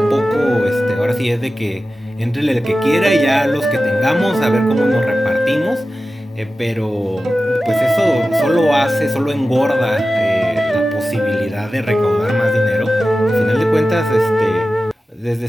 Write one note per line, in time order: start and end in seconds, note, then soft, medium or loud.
0.00 2.03 A2 medium
0.00 0.31 G#3 medium
0.00 0.21 G#4 medium
0.19 0.36 A4 medium
0.31 0.88 B3 medium
0.31 0.49 A#4 medium
0.49 1.20 B4 medium
0.89 1.16 B3 medium
2.04 6.67 A2 medium
2.64 3.08 A3 medium
2.64 3.07 A4 medium
3.05 3.26 D4 medium
3.05 3.30 D5 loud
3.29 3.39 E5 medium
3.37 3.47 D5 medium
3.45 3.55 C5 medium
3.53 3.59 D5 medium
3.59 3.75 D4 medium
3.59 3.76 D5 medium
3.75 4.22 C4 medium
3.75 4.20 C5 medium
4.18 4.34 B3 medium
4.18 4.35 B4 medium
4.33 4.76 A3 medium
4.33 4.76 A4 medium
4.72 4.78 C4 medium
4.76 4.93 B3 medium
4.76 4.92 B4 medium
4.91 5.76 C4 medium
4.91 5.79 C5 medium
6.68 11.29 A2 medium
7.17 7.25 C4 medium
7.25 7.69 B3 medium
7.25 7.32 C5 medium
7.31 7.63 B4 medium
7.62 7.71 F5 medium
7.68 7.75 E4 medium
7.68 8.26 E5 medium
7.76 7.82 E4 medium
7.83 7.89 E4 medium
7.90 7.97 E4 medium
7.98 8.04 E4 medium
8.06 8.11 E4 medium
8.13 8.21 E4 medium
8.23 8.38 E4 medium
8.30 8.44 E5 medium
8.39 8.53 D4 medium
8.39 8.48 D5 medium
8.46 8.59 C5 medium
8.54 8.82 D4 medium
8.54 8.87 D5 medium
8.83 9.10 C4 medium
8.83 9.14 C5 medium
9.55 9.98 C4 medium
9.55 9.99 C5 medium
9.98 10.42 E4 medium
9.98 10.54 E5 loud
10.42 10.56 F4 medium
10.55 10.72 E4 medium
10.55 10.72 E5 medium
10.70 11.14 D4 medium
10.70 11.14 D5 medium
11.14 11.41 C4 medium
11.14 11.42 C5 medium
11.30 14.91 A2 medium
11.87 12.31 G#3 medium
11.87 12.31 G#4 medium
12.29 12.84 C4 medium
12.29 12.85 C5 medium
12.85 13.01 C4 medium
12.85 13.03 C5 loud
13.00 13.28 A3 medium
13.00 13.06 A#4 medium
13.05 13.29 A4 medium
13.28 13.58 B3 medium
13.28 13.58 B4 medium
13.56 14.91 A3 medium
13.56 14.91 A4 medium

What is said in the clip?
poco, este, ahora sí es de que entre el que quiera y ya los que tengamos, a ver cómo nos repartimos. Eh, pero pues eso solo hace, solo engorda eh, la posibilidad de recaudar más dinero. Que al final de cuentas, este, desde